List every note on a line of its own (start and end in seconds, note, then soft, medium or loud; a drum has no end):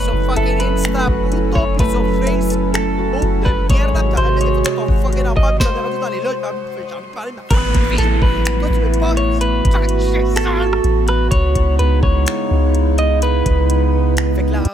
0.00 0.12 F#1 loud
0.00 3.66 F#3 medium
0.00 0.84 A3 loud
0.00 2.04 B3 medium
0.00 3.66 C#4 medium
0.00 2.02 E4 medium
0.00 3.66 E4 medium
0.00 3.66 A4 medium
0.00 0.33 B4 loud
0.00 0.75 B4 medium
0.00 0.36 C#5 medium
0.00 3.66 G#5 medium
0.13 0.35 F#1 loud
0.36 1.05 F#1 loud
0.36 0.59 A4 medium
0.36 2.09 E5 medium
0.36 closed hi-hat medium
0.60 2.50 A4 medium
0.60 1.51 B4 medium
0.60 closed hi-hat medium
0.84 1.79 A3 medium
0.84 finger snap loud
0.84 closed hi-hat medium
1.07 1.53 F#1 loud
1.07 1.31 F#4 medium
1.07 kick medium
1.32 2.97 F#4 medium
1.32 closed hi-hat medium
1.55 1.78 F#1 loud
1.55 1.78 C#5 medium
1.55 kick medium
1.79 3.18 F#1 loud
1.79 2.74 A3 loud
1.79 2.71 B4 medium
1.79 kick loud
1.79 closed hi-hat medium
2.26 3.99 E5 medium
2.26 closed hi-hat medium
2.50 3.75 A4 medium
2.50 closed hi-hat medium
2.74 3.75 A3 medium
2.74 3.42 A4 medium
2.74 finger snap loud
2.74 closed hi-hat medium
2.98 3.21 F#4 medium
3.21 3.45 F#1 loud
3.21 4.88 F#4 medium
3.21 closed hi-hat medium
3.45 3.69 F#1 loud
3.45 3.68 B4 medium
3.45 kick loud
3.69 3.92 G#1 loud
3.69 5.58 C3 medium
3.69 4.63 G#3 loud
3.69 5.58 G#3 medium
3.69 5.58 F#4 medium
3.69 4.15 C#5 loud
3.69 kick loud
3.69 closed hi-hat medium
3.93 4.16 G#1 loud
4.17 4.63 G#1 loud
4.17 4.40 C5 medium
4.17 5.60 C6 medium
4.17 closed hi-hat medium
4.41 6.68 G#4 medium
4.41 5.32 C#5 medium
4.41 closed hi-hat medium
4.64 7.56 G#3 medium
4.64 finger snap loud
4.64 closed hi-hat medium
4.88 5.34 G#1 loud
4.88 5.12 F#4 medium
4.88 kick medium
5.12 7.56 F#4 medium
5.12 closed hi-hat medium
5.36 5.59 G#1 loud
5.36 5.59 D#5 medium
5.36 kick loud
5.60 6.99 C5 loud
5.60 kick loud
5.60 snare loud
7.50 7.73 A1 loud
7.50 11.28 A3 medium
7.50 14.69 B3 medium
7.50 9.39 E4 medium
7.50 7.95 B4 loud
7.50 kick loud
7.50 closed hi-hat medium
7.50 downlifter medium
7.74 7.97 A1 loud
7.74 kick medium
7.74 closed hi-hat medium
7.98 8.21 A1 loud
7.98 8.21 A4 medium
7.98 closed hi-hat medium
8.22 8.68 A1 loud
8.22 9.13 B4 medium
8.22 kick loud
8.45 finger snap loud
8.45 closed hi-hat medium
8.70 9.61 A1 loud
8.94 closed hi-hat medium
9.17 9.40 C#5 medium
9.17 closed hi-hat medium
9.41 11.29 F#4 medium
9.41 10.32 B4 loud
9.41 closed hi-hat medium
9.65 10.80 G#1 loud
9.65 kick medium
9.65 closed hi-hat medium
9.89 closed hi-hat medium
10.36 11.04 A4 medium
10.36 finger snap loud
10.36 closed hi-hat medium
10.73 cross-stick loud
10.84 11.30 A1 loud
10.84 closed hi-hat medium
11.08 11.31 B4 medium
11.08 cross-stick medium
11.08 closed hi-hat medium
11.31 11.54 C#2 loud
11.31 14.69 C#3 medium
11.31 14.69 G#3 medium
11.31 14.69 D#4 medium
11.31 14.69 E4 medium
11.31 11.76 C#5 loud
11.31 kick loud
11.31 closed hi-hat medium
11.55 11.78 C#2 loud
11.55 kick medium
11.55 closed hi-hat medium
11.79 12.02 C#2 loud
11.79 12.02 B4 medium
11.79 closed hi-hat medium
12.03 12.26 C#2 loud
12.03 12.94 C#5 medium
12.03 kick loud
12.26 finger snap loud
12.26 closed hi-hat medium
12.51 13.42 C#2 loud
12.75 closed hi-hat medium
12.98 13.21 D#5 medium
12.98 closed hi-hat medium
13.22 14.61 B4 loud
13.22 closed hi-hat medium
13.46 14.61 C#2 loud
13.46 kick medium
13.46 closed hi-hat medium
13.70 closed hi-hat medium
14.17 finger snap loud
14.17 closed hi-hat medium
14.65 14.69 C#2 loud
14.65 closed hi-hat medium